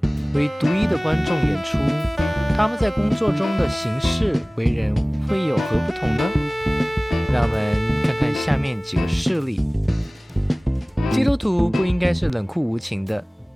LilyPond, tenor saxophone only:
\new Staff \with { instrumentName = "Tenor saxophone" } { \time 4/4 \key d \mixolydian \tempo 4 = 98 r8 c'8 d'8 fis'4 e'4 d'8~ | d'8 c'8 e'2~ e'8 r8 | r8 c'8 d'8 fis'8 a'2 | a'2. r4 |
r1 | }